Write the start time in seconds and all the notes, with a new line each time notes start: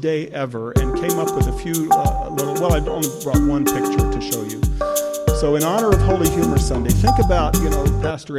0.76 G4, kick, cabasa
0.94 F4
1.08 G4, cabasa
1.26 G4, cabasa
1.41 kick, cabasa
1.74 cabasa
1.91 G5, cabasa
2.05 kick, cabasa
2.37 G4, cabasa
2.55 G4, cabasa
2.69 kick, cabasa
2.87 A#4
3.03 cabasa
3.20 cabasa
3.34 D4, kick, cabasa
3.66 G4, cabasa
3.84 G4, cabasa
3.98 G4, kick, cabasa
4.32 cabasa
4.49 cabasa
4.63 kick, cabasa
4.81 D5
4.96 cabasa
5.14 cabasa
5.28 A#4, kick, cabasa
5.61 cabasa
5.78 F5, cabasa
5.92 G1 G4, kick, cabasa
6.10 F4
6.24 D2 G4, cabasa
6.42 G4, high conga, cabasa
6.57 kick, cabasa
6.74 high bongo
6.89 G1, low conga, cabasa
7.07 G5, cabasa
7.21 kick, cabasa
7.39 high bongo, high conga
7.53 G4, low conga, cabasa
7.71 G4, cabasa
7.86 G1, kick, cabasa
8.04 A#4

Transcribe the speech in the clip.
day ever, and came up with a few uh, little, well, I only brought one picture to show you. So, in honor of Holy Humor Sunday, think about, you know, Pastor